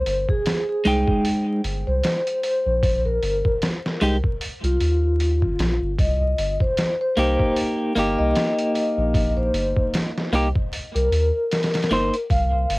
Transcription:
0.00 0.22 C5 loud
0.06 0.26 G1 medium
0.06 open hi-hat medium
0.29 0.64 G#4 medium
0.29 kick loud
0.46 snare loud
0.46 open hi-hat medium
0.69 1.20 G#4 medium
0.85 1.05 C2 medium
0.85 1.60 G#3 medium
0.85 1.61 D#4 medium
0.85 1.61 G5 medium
0.85 open hi-hat medium
1.08 kick medium
1.25 open hi-hat medium
1.64 1.84 G1 medium
1.64 open hi-hat medium
1.87 2.02 C2 medium
1.87 2.38 C5 medium
2.03 snare loud
2.03 open hi-hat medium
2.27 closed hi-hat soft
2.43 2.99 C5 loud
2.43 open hi-hat medium
2.66 3.19 A#1 medium
2.83 kick loud
2.83 open hi-hat medium
3.05 3.56 A#4 medium
3.22 3.42 G1 loud
3.22 open hi-hat medium
3.45 kick loud
3.62 snare loud
3.62 open hi-hat medium
3.86 snare medium
4.01 4.21 C2 medium
4.01 4.16 G#3 medium
4.01 4.16 D#4 medium
4.01 4.17 G4 loud
4.01 open hi-hat medium
4.24 kick medium
4.41 open hi-hat medium
4.63 4.78 C2 loud
4.63 5.85 F4 medium
4.63 closed hi-hat soft
4.80 5.44 D#2 medium
4.80 open hi-hat medium
5.20 open hi-hat medium
5.42 5.57 G1 medium
5.42 kick medium
5.59 5.79 A#1 loud
5.59 snare loud
5.59 open hi-hat medium
5.82 5.96 G1 loud
5.99 6.34 C2 loud
5.99 6.54 D#5 medium
5.99 kick loud
5.99 open hi-hat medium
6.38 6.58 G1 medium
6.38 open hi-hat medium
6.60 6.96 C5 medium
6.60 kick loud
6.77 snare loud
6.77 open hi-hat medium
7.01 7.52 C5 medium
7.17 7.37 C2 medium
7.17 7.92 A#3 medium
7.17 7.92 D#4 medium
7.17 7.93 G4 medium
7.17 open hi-hat medium
7.39 kick medium
7.56 open hi-hat medium
7.95 8.16 G1 medium
7.95 10.28 A#3 medium
7.95 10.29 D#4 medium
7.95 10.30 G4 medium
7.95 open hi-hat medium
8.18 8.33 C2 medium
8.18 8.70 D#5 loud
8.35 snare loud
8.35 open hi-hat medium
8.58 closed hi-hat soft
8.75 9.30 D#5 loud
8.75 open hi-hat medium
8.97 9.50 A#1 medium
9.14 kick loud
9.14 open hi-hat medium
9.37 9.88 C5 medium
9.53 9.73 G1 loud
9.53 open hi-hat medium
9.76 kick loud
9.94 snare loud
9.94 open hi-hat medium
10.18 snare medium
10.32 10.52 C2 medium
10.32 10.47 A#3 medium
10.32 10.48 D#4 medium
10.32 10.48 G4 medium
10.32 open hi-hat medium
10.56 kick loud
10.73 open hi-hat medium
10.95 11.10 C2 medium
10.95 12.17 A#4 medium
10.95 closed hi-hat soft
11.11 11.31 D#2 medium
11.11 open hi-hat medium
11.52 snare medium
11.52 open hi-hat medium
11.63 snare medium
11.63 open hi-hat medium
11.74 snare medium
11.74 open hi-hat medium
11.83 snare medium
11.83 open hi-hat medium
11.91 12.10 G1 medium
11.91 12.14 A#3 medium
11.91 12.14 D#4 medium
11.91 12.15 C5 medium
11.91 open hi-hat medium
12.14 closed hi-hat soft
12.30 12.66 C2 loud
12.30 12.78 F5 loud
12.30 kick loud
12.30 open hi-hat medium
12.69 12.78 G1 loud
12.69 open hi-hat medium

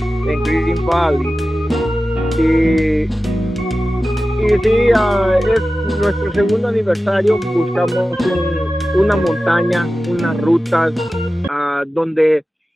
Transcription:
0.00 0.87 A#1 medium
0.00 0.23 F#4 medium
0.23 0.32 G4 medium
0.33 0.80 G#4 medium
0.45 cross-stick medium
0.45 hi-hat pedal soft
0.45 ride medium
0.76 0.91 F#4 medium
0.76 ride soft
0.91 1.81 D#2 medium
0.91 1.21 F#4 medium
0.91 ride medium
1.25 1.67 G#4 medium
1.38 hi-hat pedal medium
1.38 ride medium
1.70 1.84 D#3 medium
1.70 1.84 A#3 medium
1.70 1.84 C#4 medium
1.70 1.84 F#4 medium
1.70 2.60 A#4 loud
1.70 snare medium
1.70 ride medium
1.84 2.73 A#1 medium
2.16 2.29 D#3 medium
2.16 2.30 A#3 medium
2.16 2.30 C#4 medium
2.16 2.30 F#4 medium
2.31 cross-stick medium
2.31 hi-hat pedal medium
2.31 ride medium
2.63 2.76 F#3 medium
2.63 2.77 B3 medium
2.63 2.77 D#4 medium
2.77 3.51 G#1 medium
2.77 ride medium
3.10 snare soft
3.24 3.96 F#3 medium
3.24 3.96 B3 medium
3.24 3.96 D#4 medium
3.24 hi-hat pedal medium
3.24 ride medium
3.55 3.63 G#1 soft
3.55 3.72 F#4 medium
3.55 ride soft
3.70 4.59 B1 medium
3.70 4.01 F#4 medium
3.70 ride medium
4.02 4.43 G#4 medium
4.02 snare soft
4.17 cross-stick medium
4.17 hi-hat pedal medium
4.17 ride medium
4.42 4.49 F4 medium
4.49 4.64 F#4 medium
4.49 ride soft
4.63 5.52 G#1 medium
4.63 4.88 G#4 medium
4.63 ride medium
4.88 4.96 F4 medium
4.95 snare medium
4.95 ride medium
4.99 5.45 F#4 loud
5.10 hi-hat pedal medium
5.41 6.32 B4 medium
5.41 ride soft
5.56 6.30 D#2 medium
5.56 ride medium
5.88 snare soft
6.03 cross-stick medium
6.03 hi-hat pedal medium
6.03 ride medium
6.33 6.41 D#2 soft
6.33 6.47 F#3 medium
6.33 6.47 B3 medium
6.33 6.48 D#4 medium
6.33 ride soft
6.49 7.37 G#2 medium
6.49 ride soft
6.95 hi-hat pedal medium
6.95 ride medium
7.27 7.43 F#4 medium
7.27 ride soft
7.42 8.16 B2 medium
7.42 7.75 F#4 medium
7.42 ride medium
7.75 7.88 G#4 medium
7.88 cross-stick medium
7.88 hi-hat pedal medium
7.88 ride medium
7.92 8.01 B4 medium
8.13 8.21 C5 medium
8.19 8.27 B2 soft
8.19 8.33 D#3 medium
8.19 8.33 C#4 medium
8.19 8.33 F#4 medium
8.19 8.34 A#4 medium
8.19 snare medium
8.19 ride medium
8.23 9.71 C#5 loud
8.35 9.23 D#2 medium
8.80 hi-hat pedal soft
8.80 ride medium
9.12 9.25 D#3 medium
9.12 9.25 C#4 medium
9.12 9.25 F#4 medium
9.12 9.26 A#4 medium
9.12 ride soft
9.26 10.15 A#2 medium
9.26 ride medium
9.72 10.19 D#3 medium
9.72 10.19 C#4 medium
9.72 10.20 F#4 medium
9.72 10.20 A#4 medium
9.72 cross-stick medium
9.72 hi-hat pedal medium
9.72 ride medium
10.04 ride soft
10.19 11.08 A#2 medium
10.19 10.47 G#3 medium
10.19 10.48 C#4 medium
10.19 10.48 D4 medium
10.19 ride medium
10.65 hi-hat pedal medium
10.65 ride medium
10.96 11.08 A#4 medium
10.96 snare medium
10.96 ride soft
11.10 11.48 F2 medium
11.10 11.13 A4 medium
11.10 ride medium
11.14 11.28 A#4 medium
11.44 11.48 G#3 medium
11.44 11.48 C#4 medium
11.44 11.48 C#5 loud

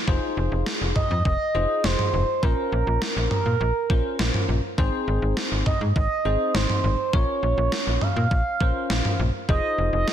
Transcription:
0.08 0.19 F1 loud
0.08 1.01 D#4 medium
0.08 1.01 F4 medium
0.08 1.01 G#4 medium
0.08 1.01 C5 medium
0.08 kick loud
0.37 0.49 F1 loud
0.52 0.63 F1 loud
0.66 snare loud
0.81 0.93 F1 loud
0.96 1.23 D#5 loud
0.96 kick medium
0.96 mid tom medium
1.11 1.22 F2 loud
1.25 1.37 F1 loud
1.25 1.86 D#5 loud
1.25 kick medium
1.55 1.66 F1 loud
1.55 2.25 D#4 medium
1.55 2.25 F4 medium
1.55 2.25 G#4 medium
1.55 2.25 C5 medium
1.84 1.96 F1 loud
1.84 2.45 C5 loud
1.84 snare loud
1.99 mid tom medium
2.13 2.25 F1 loud
2.43 2.54 A#1 loud
2.43 3.36 C#4 medium
2.43 3.36 F4 medium
2.43 3.31 A#4 loud
2.43 3.36 A#4 medium
2.43 3.36 C5 medium
2.43 kick loud
2.72 2.84 A#1 loud
2.87 2.99 A#1 medium
3.02 snare loud
3.16 3.28 A#1 loud
3.31 4.45 A#4 medium
3.31 mid tom medium
3.46 3.57 A#2 medium
3.61 3.72 A#1 loud
3.90 4.01 A#1 medium
3.90 4.60 C#4 medium
3.90 4.60 F4 medium
3.90 4.60 A#4 medium
3.90 4.60 C5 medium
3.90 kick medium
4.19 4.31 A#1 loud
4.19 snare loud
4.34 mid tom medium
4.49 4.60 A#1 loud
4.78 4.90 G#1 loud
4.78 5.71 C4 medium
4.78 5.71 D#4 medium
4.78 5.71 G#4 medium
4.78 5.71 C5 loud
4.78 kick loud
5.08 5.19 G#1 loud
5.22 5.34 G#1 medium
5.37 snare loud
5.52 5.63 G#1 loud
5.66 5.80 D#5 medium
5.66 kick medium
5.66 mid tom medium
5.81 5.93 G#2 medium
5.96 6.07 G#1 loud
5.96 6.56 D#5 medium
5.96 kick medium
6.25 6.37 G#1 medium
6.25 6.95 C4 medium
6.25 6.95 D#4 medium
6.25 6.95 G#4 medium
6.25 6.95 C5 medium
6.54 6.66 G#1 loud
6.54 7.15 C5 medium
6.54 snare loud
6.70 mid tom medium
6.84 6.96 G#1 loud
7.13 7.25 A#1 loud
7.13 8.07 C#4 medium
7.13 8.07 F4 medium
7.13 8.07 A#4 medium
7.13 8.07 C#5 medium
7.13 8.03 C#5 loud
7.13 kick loud
7.43 7.54 A#1 medium
7.58 7.69 A#1 loud
7.72 snare loud
7.87 7.99 A#1 medium
8.01 9.19 F5 loud
8.01 mid tom medium
8.16 8.28 A#2 loud
8.31 8.43 A#1 loud
8.31 kick medium
8.60 8.72 A#1 loud
8.60 9.30 C#4 medium
8.60 9.30 F4 medium
8.60 9.30 A#4 medium
8.60 9.30 C5 medium
8.60 kick medium
8.90 9.01 A#1 loud
8.90 snare loud
9.05 mid tom medium
9.19 9.31 A#1 loud
9.49 9.60 F1 loud
9.49 10.13 D#4 medium
9.49 10.13 F4 medium
9.49 10.13 G#4 medium
9.49 10.13 C5 medium
9.49 9.90 D#5 loud
9.49 kick loud
9.78 9.90 F1 loud
9.93 10.04 F1 medium
9.93 10.13 D#5 loud
10.08 snare loud

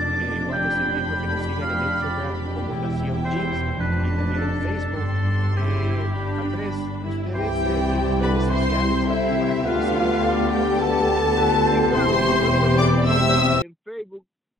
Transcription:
0.00 2.67 F1 soft
0.00 2.67 F2 medium
0.00 2.67 D4 medium
0.00 0.48 A4 soft
0.00 0.51 A5 medium
0.00 0.48 D6 soft
0.52 3.77 G4 medium
0.52 1.33 G5 medium
0.52 2.67 B5 medium
1.61 2.00 F5 medium
2.02 2.29 D5 medium
2.70 3.78 E1 medium
2.70 3.78 E2 medium
2.70 3.77 E4 medium
2.70 3.76 G5 soft
3.25 3.77 C5 medium
3.80 4.94 F1 soft
3.80 4.95 F2 medium
3.80 5.46 D4 soft
3.80 4.94 D4 soft
3.80 4.36 B4 medium
3.80 4.93 A5 soft
4.37 4.96 A4 medium
4.96 7.08 G1 soft
4.96 7.09 G2 soft
4.96 7.09 G4 soft
4.96 5.58 A4 medium
4.96 6.11 C6 soft
5.56 6.12 E4 soft
5.56 6.75 G4 soft
6.16 7.05 D4 soft
6.16 7.09 B5 soft
7.05 7.34 E4 soft
7.34 9.62 C2 soft
7.34 9.62 C2 medium
7.34 7.88 E3 soft
7.34 9.62 C4 soft
7.34 8.46 C4 soft
7.34 9.62 E4 soft
7.34 8.46 E4 medium
7.34 7.95 G4 soft
7.34 8.18 G4 medium
7.34 7.48 C5 soft
7.34 8.24 G5 medium
7.34 8.18 G5 medium
7.65 8.52 D5 soft
7.93 8.23 C3 medium
7.93 8.49 E4 soft
8.21 8.50 D3 soft
8.21 8.50 B4 medium
8.21 8.30 B5 medium
8.21 8.51 B5 medium
8.50 8.63 E3 soft
8.50 9.07 C4 soft
8.50 9.07 E4 soft
8.50 9.09 E4 soft
8.50 9.07 C5 soft
8.50 9.08 C5 medium
8.50 9.10 C6 soft
8.50 9.07 C6 medium
8.79 9.66 C3 soft
9.08 9.65 C4 soft
9.08 9.65 E4 soft
9.08 9.65 E4 medium
9.08 9.39 A4 soft
9.08 9.64 C5 soft
9.08 9.67 E5 medium
9.08 9.65 E5 medium
9.38 9.68 G4 soft
9.65 11.90 D2 medium
9.65 11.94 D3 soft
9.65 11.90 B3 medium
9.65 11.94 B3 medium
9.65 10.50 F4 medium
9.65 10.25 F4 medium
9.65 13.62 G4 medium
9.65 11.90 G4 medium
9.65 10.25 B4 soft
9.65 10.51 F5 medium
9.65 10.52 F5 medium
10.23 10.52 A4 soft
10.23 10.78 D5 medium
10.50 11.39 G4 medium
10.50 10.81 G4 medium
10.50 10.82 G5 medium
10.50 10.80 G5 medium
10.79 11.95 A4 medium
10.79 11.39 D5 soft
10.79 11.71 A5 medium
10.79 11.94 A5 medium
11.37 11.94 F4 soft
11.37 11.68 B4 medium
11.67 13.62 C5 medium
11.92 13.62 E1 medium
11.92 13.62 E2 medium
11.92 13.08 E3 medium
11.92 13.62 C4 medium
11.92 13.05 C4 medium
11.92 12.22 E4 medium
11.92 13.05 G4 medium
11.92 12.77 C5 medium
11.92 12.79 C6 medium
11.92 12.77 C6 medium
12.23 12.50 G4 medium
12.51 13.62 G4 medium
12.78 13.07 D5 medium
12.78 13.05 D6 medium
12.78 12.86 D6 medium
13.06 13.35 C3 medium
13.06 13.62 C4 medium
13.06 13.62 G4 medium
13.06 13.62 E5 medium
13.06 13.62 E6 medium
13.36 13.62 C3 medium

